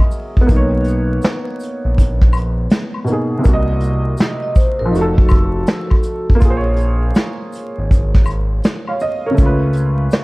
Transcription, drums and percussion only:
0.11 open hi-hat, shaker
0.37 kick
0.49 kick, closed hi-hat, shaker
0.84 closed hi-hat, shaker
1.22 snare, closed hi-hat, shaker
1.60 closed hi-hat, shaker
1.98 kick, closed hi-hat, shaker
2.22 kick, snare
2.33 closed hi-hat, high woodblock, shaker
2.70 snare, closed hi-hat, shaker
2.94 high woodblock
3.07 closed hi-hat, shaker
3.44 kick, closed hi-hat, shaker
3.80 closed hi-hat, shaker
4.17 snare, closed hi-hat, shaker
4.55 kick, shaker
4.59 closed hi-hat
4.95 closed hi-hat, shaker
5.18 kick
5.29 kick, closed hi-hat, high woodblock, shaker
5.67 snare, closed hi-hat, shaker
5.90 kick, high woodblock
6.03 closed hi-hat, shaker
6.30 kick
6.41 kick, closed hi-hat, shaker
6.76 closed hi-hat
6.80 shaker
7.15 snare, closed hi-hat, shaker
7.53 closed hi-hat, shaker
7.91 kick, closed hi-hat, shaker
8.14 kick, snare
8.26 high woodblock, shaker
8.30 closed hi-hat
8.63 snare, closed hi-hat, shaker
8.87 high woodblock
9.00 open hi-hat, shaker
9.38 kick, closed hi-hat, shaker
9.73 closed hi-hat, shaker
10.11 snare, closed hi-hat, shaker

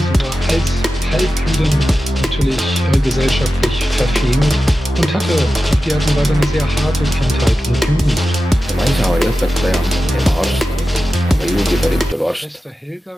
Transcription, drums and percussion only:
0.15 kick, closed hi-hat
0.23 snare
0.32 closed hi-hat
0.41 snare
0.49 snare, closed hi-hat
0.57 snare
0.67 closed hi-hat
0.76 closed hi-hat
0.84 snare, closed hi-hat
0.93 snare
1.02 closed hi-hat
1.10 snare
1.19 snare, closed hi-hat
1.28 closed hi-hat
1.37 closed hi-hat
1.46 snare
1.53 closed hi-hat
1.63 snare
1.72 closed hi-hat
1.80 snare
1.89 kick, snare, closed hi-hat
1.97 snare
2.06 closed hi-hat
2.15 snare
2.23 snare, closed hi-hat
2.41 kick, closed hi-hat, open hi-hat
2.50 snare
2.58 snare, closed hi-hat
2.67 snare
2.75 snare, closed hi-hat
2.93 kick, closed hi-hat
3.03 snare
3.11 closed hi-hat
3.19 snare
3.28 snare, closed hi-hat
3.38 snare
3.46 closed hi-hat
3.54 closed hi-hat
3.63 snare, closed hi-hat
3.73 snare
3.81 snare, closed hi-hat
3.90 snare, closed hi-hat
3.98 snare, closed hi-hat
4.07 closed hi-hat
4.16 snare, closed hi-hat
4.25 snare
4.32 closed hi-hat
4.42 snare, closed hi-hat
4.51 snare, closed hi-hat
4.60 snare
4.68 kick, snare, closed hi-hat
4.77 snare
4.85 closed hi-hat
4.94 snare
5.03 snare, closed hi-hat
5.20 snare, closed hi-hat
5.24 snare, closed hi-hat
5.29 snare, closed hi-hat
5.37 snare, closed hi-hat
5.46 snare
5.55 snare, closed hi-hat
5.64 snare, closed hi-hat
5.72 kick, closed hi-hat
5.81 snare
5.90 closed hi-hat
5.99 snare
6.07 snare, closed hi-hat
6.16 snare
6.25 closed hi-hat
6.34 closed hi-hat
6.42 snare, closed hi-hat
6.52 snare
6.60 closed hi-hat
6.68 snare
6.77 snare, closed hi-hat
6.86 closed hi-hat
6.95 closed hi-hat
7.04 snare
7.12 closed hi-hat
7.21 snare
7.30 closed hi-hat
7.38 snare
7.47 kick, snare, closed hi-hat
7.56 snare
7.65 closed hi-hat
7.73 snare
7.82 snare, closed hi-hat
7.99 kick, closed hi-hat, open hi-hat
8.08 snare
8.17 snare, closed hi-hat
8.25 snare
8.34 snare, closed hi-hat
8.52 kick, closed hi-hat
8.60 snare
8.68 closed hi-hat
8.78 snare
8.87 snare, closed hi-hat
8.96 snare
9.04 closed hi-hat
9.13 closed hi-hat
9.22 snare, closed hi-hat
9.31 snare
9.39 closed hi-hat
9.47 snare
9.56 snare, closed hi-hat
9.65 closed hi-hat
9.74 snare, closed hi-hat
9.82 snare
9.91 snare, closed hi-hat
10.00 snare
10.09 closed hi-hat
10.18 snare
10.26 kick, snare, closed hi-hat
10.34 snare
10.43 snare, closed hi-hat
10.53 snare
10.61 snare, closed hi-hat
10.70 closed hi-hat
10.78 closed hi-hat, open hi-hat
10.87 snare
10.95 snare, closed hi-hat
11.04 snare
11.13 snare, closed hi-hat
11.31 kick, closed hi-hat
11.39 snare
11.48 closed hi-hat
11.57 snare
11.66 snare, closed hi-hat
11.74 snare
11.82 closed hi-hat
11.92 closed hi-hat
12.01 snare, closed hi-hat

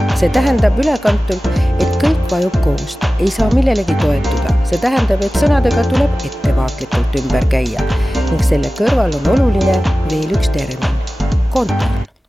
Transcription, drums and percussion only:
0.10 kick, clap, closed hi-hat, ride
0.34 open hi-hat, ride
0.47 closed hi-hat
0.58 kick, closed hi-hat, ride
0.83 open hi-hat, ride
0.96 closed hi-hat
1.07 kick, clap, closed hi-hat, ride
1.32 open hi-hat, ride
1.44 closed hi-hat
1.56 kick, closed hi-hat, ride
1.81 open hi-hat, ride
1.93 closed hi-hat
2.05 kick, clap, closed hi-hat, ride
2.29 open hi-hat, ride
2.42 closed hi-hat
2.54 kick, closed hi-hat, ride
2.78 open hi-hat, ride
2.91 closed hi-hat
3.02 kick, clap, closed hi-hat, ride
3.27 open hi-hat, ride
3.40 closed hi-hat
3.51 kick, closed hi-hat, ride
3.76 open hi-hat, ride
3.88 closed hi-hat
4.00 kick, clap, closed hi-hat, ride
4.24 open hi-hat, ride
4.37 closed hi-hat
4.49 kick, closed hi-hat, ride
4.73 open hi-hat, ride
4.86 closed hi-hat
4.98 kick, clap, closed hi-hat, ride
5.22 open hi-hat, ride
5.35 closed hi-hat
5.46 kick, closed hi-hat, ride
5.71 open hi-hat, ride
5.83 closed hi-hat
5.95 kick, clap, closed hi-hat, ride
6.20 open hi-hat, ride
6.32 closed hi-hat
6.44 kick, closed hi-hat, ride
6.68 open hi-hat, ride
6.81 closed hi-hat
6.93 kick, clap, closed hi-hat, ride
7.17 open hi-hat, ride
7.30 closed hi-hat
7.41 kick, closed hi-hat, ride
7.66 open hi-hat, ride
7.79 closed hi-hat
7.90 kick, clap, closed hi-hat, ride
8.15 open hi-hat, ride
8.27 closed hi-hat
8.39 kick, closed hi-hat, ride
8.63 open hi-hat, ride
8.76 closed hi-hat
8.88 kick, clap, closed hi-hat, ride
9.12 open hi-hat, ride
9.25 closed hi-hat
9.37 kick, closed hi-hat, ride
9.61 open hi-hat, ride
9.74 closed hi-hat
9.85 kick, clap, closed hi-hat, ride
10.10 open hi-hat, ride
10.22 closed hi-hat
10.34 kick, closed hi-hat, ride
10.59 open hi-hat, ride
10.71 closed hi-hat
10.83 kick, clap, closed hi-hat, ride
11.07 open hi-hat, ride
11.20 closed hi-hat
11.32 kick, closed hi-hat, ride
11.56 open hi-hat, ride
11.69 closed hi-hat
11.80 kick, clap, closed hi-hat, ride

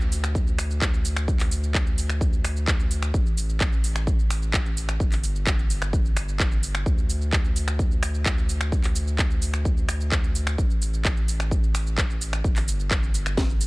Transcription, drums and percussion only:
0.01 shaker
0.12 open hi-hat, shaker
0.24 finger snap, shaker
0.35 kick, shaker
0.47 shaker
0.58 finger snap, open hi-hat, shaker
0.70 shaker
0.82 kick, clap, shaker
0.94 shaker
1.05 open hi-hat, shaker
1.17 finger snap, shaker
1.28 kick, shaker
1.40 clap, open hi-hat, shaker
1.51 open hi-hat, shaker
1.63 shaker
1.75 kick, clap, shaker
1.87 shaker
1.98 open hi-hat, shaker
2.10 finger snap, shaker
2.21 kick, shaker
2.33 shaker
2.45 finger snap, open hi-hat, shaker
2.56 shaker
2.68 kick, clap, shaker
2.80 shaker
2.91 open hi-hat, shaker
3.02 finger snap, shaker
3.14 kick, shaker
3.26 shaker
3.37 open hi-hat, shaker
3.49 shaker
3.61 kick, clap, shaker
3.73 shaker
3.84 open hi-hat, shaker
3.96 finger snap, shaker
4.07 kick, shaker
4.19 shaker
4.30 finger snap, open hi-hat, shaker
4.43 shaker
4.54 kick, clap, shaker
4.66 shaker
4.77 open hi-hat, shaker
4.89 finger snap, shaker
5.00 kick, shaker
5.12 clap, open hi-hat, shaker
5.24 open hi-hat, shaker
5.36 shaker
5.47 kick, clap, shaker
5.59 shaker
5.70 open hi-hat, shaker
5.82 finger snap, shaker
5.93 kick, shaker
6.05 shaker
6.17 finger snap, open hi-hat, shaker
6.28 shaker
6.40 kick, clap, shaker
6.52 shaker
6.63 open hi-hat, shaker
6.75 finger snap, shaker
6.86 kick, shaker
6.98 shaker
7.10 open hi-hat, shaker
7.21 shaker
7.33 kick, clap, shaker
7.45 shaker
7.56 open hi-hat, shaker
7.68 finger snap, shaker
7.79 kick, shaker
7.91 shaker
8.03 finger snap, open hi-hat, shaker
8.15 shaker
8.26 kick, clap, shaker
8.38 shaker
8.49 open hi-hat, shaker
8.61 finger snap, shaker
8.72 kick, shaker
8.84 clap, open hi-hat, shaker
8.95 open hi-hat, shaker
9.07 shaker
9.19 kick, clap, shaker
9.31 shaker
9.42 open hi-hat, shaker
9.54 finger snap, shaker
9.65 kick, shaker
9.77 shaker
9.89 finger snap, open hi-hat, shaker
10.01 shaker
10.12 kick, clap, shaker
10.24 shaker
10.35 open hi-hat, shaker
10.47 finger snap, shaker
10.58 kick, shaker
10.70 shaker
10.82 open hi-hat, shaker
10.94 shaker
11.05 kick, clap, shaker
11.17 shaker
11.28 open hi-hat, shaker
11.40 finger snap, shaker
11.51 kick, shaker
11.64 shaker
11.75 finger snap, open hi-hat, shaker
11.87 shaker
11.98 kick, clap, shaker
12.10 shaker
12.21 open hi-hat, shaker
12.33 finger snap, shaker
12.44 kick, shaker
12.56 clap, open hi-hat, shaker
12.68 open hi-hat, shaker
12.80 shaker
12.91 kick, clap, shaker
13.03 shaker
13.14 open hi-hat, shaker
13.26 finger snap, shaker
13.37 kick, snare, shaker
13.50 shaker
13.61 open hi-hat, shaker

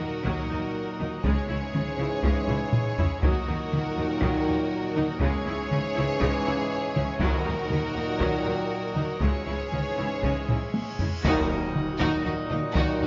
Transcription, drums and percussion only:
0.25 taiko
1.00 taiko mid
1.24 taiko
1.75 taiko mid
2.24 taiko
2.48 taiko low-mid
2.73 taiko low-mid
2.98 taiko low
3.23 taiko
3.73 taiko mid
4.22 taiko
4.96 taiko mid
5.20 taiko
5.71 taiko mid
6.21 taiko
6.96 taiko mid
7.20 taiko
7.70 taiko mid
8.20 taiko
8.96 taiko mid
9.21 taiko
9.72 taiko mid
10.23 taiko
10.49 taiko low-mid
10.74 taiko high
10.99 taiko low
11.25 taiko
11.75 taiko mid
12.00 taiko
12.51 taiko mid
12.75 taiko

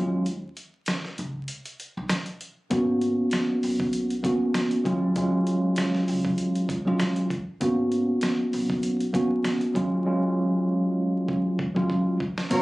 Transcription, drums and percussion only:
0.26 closed hi-hat
0.57 closed hi-hat
0.86 cross-stick, snare, closed hi-hat
1.05 snare
1.18 closed hi-hat
1.48 closed hi-hat
1.65 closed hi-hat
1.80 closed hi-hat
2.09 cross-stick, snare, closed hi-hat
2.26 closed hi-hat
2.41 closed hi-hat
2.71 kick, closed hi-hat
3.02 closed hi-hat
3.31 cross-stick, snare, closed hi-hat
3.63 open hi-hat
3.80 kick
3.93 closed hi-hat
4.10 closed hi-hat
4.24 kick, closed hi-hat
4.54 cross-stick, snare, closed hi-hat
4.71 closed hi-hat
4.85 kick, closed hi-hat
5.16 kick, closed hi-hat
5.47 closed hi-hat
5.76 cross-stick, snare, closed hi-hat
5.95 snare
6.08 open hi-hat
6.25 kick
6.38 closed hi-hat
6.56 closed hi-hat
6.69 kick, closed hi-hat
7.00 cross-stick, snare, closed hi-hat
7.16 closed hi-hat
7.30 kick, closed hi-hat
7.61 kick, closed hi-hat
7.92 closed hi-hat
8.21 cross-stick, snare, closed hi-hat
8.53 open hi-hat
8.70 kick
8.83 closed hi-hat
9.00 closed hi-hat
9.14 kick, closed hi-hat
9.44 cross-stick, snare, closed hi-hat
9.61 closed hi-hat
9.75 kick, closed hi-hat
11.28 kick
11.59 kick
11.76 kick
11.90 kick
12.20 kick
12.38 snare
12.51 kick, closed hi-hat, crash

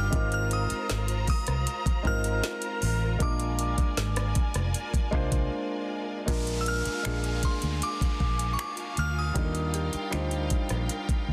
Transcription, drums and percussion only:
0.13 kick, closed hi-hat
0.32 closed hi-hat
0.51 closed hi-hat
0.70 closed hi-hat
0.89 snare, closed hi-hat
1.08 closed hi-hat
1.27 kick, open hi-hat
1.47 cross-stick, closed hi-hat
1.67 closed hi-hat
1.86 kick, closed hi-hat
2.05 kick
2.24 closed hi-hat
2.44 snare, closed hi-hat
2.62 closed hi-hat
2.82 open hi-hat
3.20 kick, closed hi-hat
3.40 closed hi-hat
3.59 closed hi-hat
3.78 kick, closed hi-hat
3.97 snare, closed hi-hat
4.16 cross-stick, closed hi-hat
4.35 kick, closed hi-hat
4.54 cross-stick, closed hi-hat
4.74 closed hi-hat
4.94 kick, closed hi-hat
5.13 kick
5.32 kick, closed hi-hat
6.28 kick, closed hi-hat
6.47 closed hi-hat
6.66 closed hi-hat
6.85 closed hi-hat
7.05 finger snap, closed hi-hat
7.24 closed hi-hat
7.43 kick, closed hi-hat
7.62 closed hi-hat
7.82 closed hi-hat
8.01 kick, closed hi-hat
8.20 kick
8.39 closed hi-hat
8.59 finger snap, closed hi-hat
8.77 closed hi-hat
8.97 closed hi-hat
9.36 kick, closed hi-hat
9.55 closed hi-hat
9.74 closed hi-hat
9.93 closed hi-hat
10.13 finger snap, closed hi-hat
10.31 closed hi-hat
10.50 kick, closed hi-hat
10.69 cross-stick, closed hi-hat
10.89 closed hi-hat
11.09 kick, closed hi-hat

